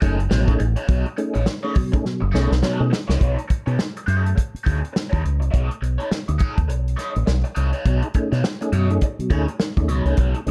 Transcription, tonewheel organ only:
0.02 A3 C#4 D#4 G#4
0.31 B2 F#3
0.48 A3 C#4 D#4 G#4
0.60 D#4 G#4
0.89 B2 F#3
1.18 A3 C#4 D#4 G#4
1.35 D#4 G#4
1.64 A3 C#4 D#4 G#4
1.76 B2 F#3
1.93 A3 C#4 D#4 G#4
2.05 B2 F#3
2.34 A3 C#4 D#4 G#4
2.52 D#4 G#4
2.63 B2 F#3
2.80 A3 C#4 D#4 G#4
2.92 D#4 G#4
7.85 B2 F#3
8.04 D#4 G#4
8.15 A3 C#4 D#4 G#4
8.61 A3 C#4 D#4 G#4
8.73 B2 F#3
8.90 A3 C#4 D#4 G#4
9.02 D#4 G#4
9.19 B2 F#3
9.30 A3 C#4 D#4 G#4
9.77 A3 C#4 D#4 G#4
9.89 B2 F#3
10.06 A3 C#4 D#4 G#4
10.18 B2 F#3
10.36 D#4 G#4
10.46 A3 C#4 D#4 G#4

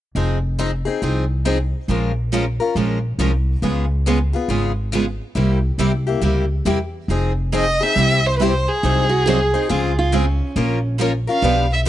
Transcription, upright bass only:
0.15 F1
1.02 C2
1.88 A#1
2.75 A#1
3.18 C2
3.62 C#2
4.48 G#1
5.35 C2
5.78 C2
6.21 C#2
6.65 E2
7.08 F1
7.96 C2
8.83 C2
9.70 C#2
10.56 A#1
11.42 B1

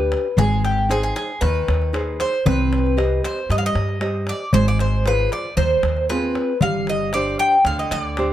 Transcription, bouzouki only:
Already playing: B4
0.38 G#4
0.65 G4
0.91 G#4
1.03 G#4
1.16 G#4
1.41 B4
2.20 C5
2.46 B4
3.25 C5
3.51 D#5
3.58 F5
3.66 D#5
4.29 D5
4.54 C5
4.68 D5
4.80 C5
5.07 B4
5.33 D5
5.57 C5
6.09 B4
6.62 F5
6.89 D#5
7.14 D5
7.39 G5
7.66 F5
7.79 D#5
7.92 D5

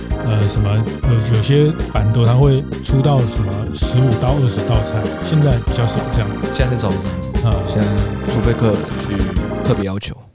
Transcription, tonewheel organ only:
Already playing: G5
0.10 G#3 A#3 C4 D#4 G4 A#4
0.55 D#4 G4 C5
0.99 F3 B3 C#5 D#5
1.03 D#4 F4 G#4
1.79 D#4 G4 A#4
1.97 G3 A#3 D#4
2.73 C5
2.89 G#3 C4 D4 F4 G#4 D5
3.82 F3 G3 C4 F4 G4 A#4
4.31 A#4
4.61 G4 A#4 C#5
4.76 F3 G3 C#4
5.07 C#5
5.24 G4 A#4 D#5
5.68 G3 A#3 C4 D#4 G4 C5
5.99 D4 G4 A#4
6.90 G3 A#3 C4 D4
7.54 C4 D#4 A4
7.83 G3 A3 D#4
7.99 A4
8.28 D#4 F4 C5
8.74 C5
8.91 F4 G4 D5
9.37 G#3 C4 D#4 C5
9.66 D#4 F4 A#4

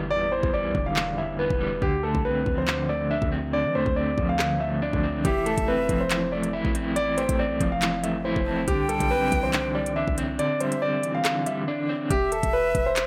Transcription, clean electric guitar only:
Already playing: D3 E3 G3 B3
0.11 E2
0.32 E3
0.53 G3
0.75 D3
0.96 E2
1.18 E3
1.39 B3
1.61 G3
1.82 D3
2.03 A3
2.25 C4
2.46 F3
2.68 D3
2.89 A3
3.11 D4
3.32 C4
3.53 D3
3.75 A3
3.96 C4
4.18 F3
4.39 D3
4.60 A3
4.82 D4
5.03 C4
5.25 E3
5.46 A3
5.68 C4
5.89 F3
6.11 E3
6.32 A3
6.53 E4
6.75 C4
6.96 E3
7.18 A3
7.39 C4
7.61 F3
7.82 E3
8.03 A3
8.25 E4
8.46 C4
8.68 D3
8.89 G3
9.11 C4
9.32 E3
9.53 D3
9.75 G3
9.96 D4
10.18 C4
10.39 D3
10.61 G3
10.82 C4
11.03 E3
11.25 D3
11.46 G3
11.68 D4
11.89 C4

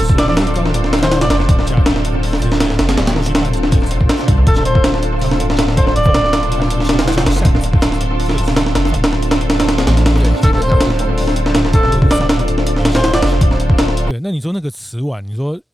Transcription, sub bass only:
0.00 D1
1.30 F1
1.49 D1
2.42 D1
2.79 F1
2.98 D1
3.91 F1
4.28 C2
4.47 D1
5.96 D1
7.26 F1
7.45 D1
8.38 D1
8.75 F1
8.94 D1
9.87 A1
10.43 D1
11.93 D1
13.23 F1
13.41 D1

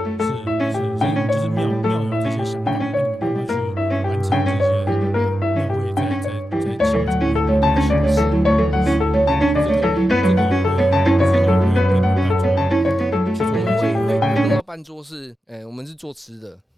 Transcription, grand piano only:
0.20 A4
0.47 E5
0.74 G4
1.01 G5
1.28 C#5
1.57 G4
1.84 A4
2.12 E5
2.39 G4
2.67 G5
2.93 C#5
3.22 G4
3.49 A#4
3.77 E5
4.04 G4
4.32 G5
4.60 C#5
4.87 G4
5.14 A#4
5.42 E5
5.70 G4
5.97 G5
6.24 C#5
6.52 G4
6.80 C#5
7.08 F#5
7.36 A4
7.63 A5
7.90 D5
8.17 A4
8.45 C#5
8.73 F#5
9.00 A4
9.27 A5
9.55 D5
9.84 A4
10.11 B4
10.38 F#5
10.65 A4
10.93 A5
11.20 C#5
11.48 A4
11.76 B4
12.03 F#5
12.30 A4
12.58 A5
12.85 C#5
13.12 A4
13.40 A4
13.67 E5
13.95 G4
14.22 G5
14.50 C#5

